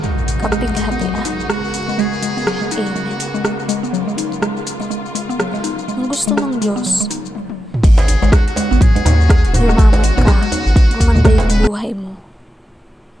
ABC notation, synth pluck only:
X:1
M:4/4
L:1/16
Q:"Swing 16ths" 1/4=123
K:G#dor
V:1 name="Synth pluck" clef=bass
G, z2 G, G, z G, B, F, G, D z G, z2 G, | G, z G, B, F, G, D z G, z2 G, G, z G, B, | F, G, D z G, z2 G, G, z G, B, F, G, D z | G, z2 G, G, z G, B, F, G, D z4 z |
G, z2 G, G, z G, B, F, G, D z G, z2 G, | G, z G, B, F, G, D z G, z2 G, G, z G, B, |]